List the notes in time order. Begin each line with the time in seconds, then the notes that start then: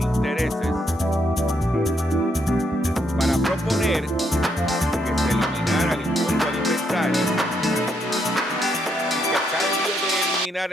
Already playing: B1 A4 D#5 B5
0.01 F#3 A3 D#4 F#4, cabasa
0.14 F#3 A3 C#4 D#4, cabasa
0.38 B1 F#3 A3 C#4 D#4, cabasa
0.50 F#3 A3 D#4 F#4, cabasa
0.63 D#2 G3 B3 D4 G4, cabasa
0.75 E3 B3 D4 G4 E5 D6, muted slap bass stroke
0.88 E2, cabasa
0.99 E2 G3 B3 D4 E4, cabasa
1.12 cabasa
1.37 D2 G3 B3 D4 E4, cabasa
1.48 E3 B3 D4 G4, cabasa
1.61 B1, cabasa
1.73 A2 G3 B3 D4 E4
1.86 E2, cabasa
1.97 E3 B3 D4 G4, cabasa
2.10 G3 B3 D4 E4, cabasa
2.35 D2, cabasa
2.46 B1 E3 G3 B3 D4 G4, cabasa
2.60 cabasa
2.71 G3 B3 D4 G4, muted slap bass stroke
2.84 E2, cabasa
2.96 D2 F3 A3 C4 D4 E4 A4 D5 C6, kick, riser, cabasa
3.09 cabasa
3.20 F3 C4 D4 A4, open hi-hat
3.33 C2 F3 A3 C4 D4 E4 A4, cabasa
3.45 F3 C4 D4 A4, kick, clap, cabasa
3.58 A1, cabasa
3.69 G2 F3 A3 C4 D4 E4 A4, open hi-hat
3.82 D2 C4 D4 A4, cabasa
3.94 F3 C4 D4, kick, cabasa
4.06 F3 A3 C4 D4 E4 A4, cabasa
4.19 open hi-hat
4.32 D2 F3 A3 C4 D4 E4 A4, cabasa
4.44 F3 C4 D4 A4, kick, clap, cabasa
4.56 F2 F3 A3 C4 F4, cabasa
4.68 F3 C4 D4 A4, muted slap bass stroke, open hi-hat
4.81 D2 C4 D4 A4, cabasa
4.93 D2 F3 A3 C4 D4 E4 A4, kick, cabasa
5.06 cabasa
5.17 F3 C4 D4 A4, open hi-hat
5.30 C2 F3 A3 C4 D4 E4 A4, cabasa
5.42 F3 C4 D4 A4, kick, clap, cabasa
5.55 A1, cabasa
5.66 G2 F3 A3 C4 D4 E4 A4, open hi-hat
5.79 D2 C4 D4 A4, cabasa
5.91 F3 C4 D4 A4, kick, cabasa
6.03 F3 A3 C4 D4 E4 A4, cabasa
6.16 open hi-hat
6.28 D2 F3 A3 C4 D4 E4 A4, cabasa
6.40 F3 C4 D4 A4, kick, clap, cabasa
6.52 F3 A3 C4 F4, cabasa
6.65 F3 C4 D4 A4, open hi-hat
6.77 C4 D4 A4, cabasa
6.89 B1 F#3 A3 B3 C#4 D#4 A4 D#5 B5, kick, cabasa
7.02 cabasa
7.13 F#3 B3 D#4 A4, open hi-hat
7.26 A1 F#3 A3 B3 C#4 D#4 A4, cabasa
7.38 F#3 B3 D#4 A4, kick, clap, cabasa
7.51 F#2, cabasa
7.62 D#2 F#3 A3 B3 C#4 D#4 A4, open hi-hat
7.75 B1 B3 D#4 A4, cabasa
7.87 F#3 B3 D#4 A4, kick, cabasa
8.00 F#3 A3 B3 C#4 D#4 A4, cabasa
8.12 open hi-hat
8.24 B1 F#3 A3 B3 C#4 D#4 A4, cabasa
8.36 F#3 B3 D#4 A4, kick, clap, cabasa
8.49 D#2 G3 B3 D4 G4, cabasa
8.61 B3 D4 G4 E5 D6, open hi-hat
8.74 E2 D4 G4, cabasa
8.86 G3 B3 D4 E4 G4, kick, cabasa
8.99 cabasa
9.10 B3 D4 G4, open hi-hat
9.23 D2 G3 B3 D4 E4 G4, cabasa
9.35 B3 D4 G4, kick, clap, cabasa
9.48 B1, cabasa
9.59 A2 G3 B3 D4 E4 G4, open hi-hat
9.72 E2 D4 G4, cabasa
9.84 B3 D4 G4, kick, cabasa
9.97 G3 B3 D4 E4 G4, cabasa
10.09 open hi-hat
10.21 D2 G3 B3 D4 E4 G4, cabasa
10.34 snare